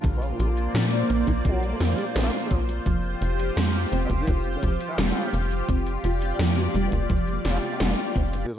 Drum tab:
HH |xxxxxxxxxxxxxxxx|x-xxx-xxx-xxx-xx|xxxxxxxxxxxxxxxx|
SD |----o-----o-o---|----o-------o---|----o-----o-o---|
BD |o------oo-----o-|o------oo-o-----|o------oo-----o-|